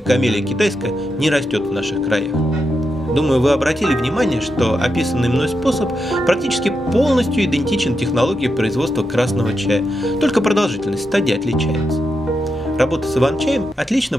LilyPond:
\new Staff \with { instrumentName = "Felt piano" } { \time 6/8 \key g \minor \tempo 4. = 53 << { r4 bes'4 r4 | r4 bes'4 <ees''' g''' bes'''>4 | r4 a'4 <c''' f''' a'''>4 | r4 bes'4 r4 |
r4 bes'4 r4 | r4 bes'4 r4 | } \\ { g,8 d'4 d'8 g'8 d'8 | ees,8 ees'4 ees'8 g'8 ees'8 | f,8 c'4 c'8 f'8 c'8 | f,8 d'4 d'8 g'8 d'8 |
g,8 d'4 d'8 g'8 d'8 | ees,8 ees'4 ees'8 g'8 ees'8 | } >> }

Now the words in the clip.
камелия китайская не растет в наших краях. Думаю, вы обратили внимание, что описанный мной способ практически полностью идентичен технологии производства красного чая, только продолжительность стадии отличается. Работа с иван-чаем отлично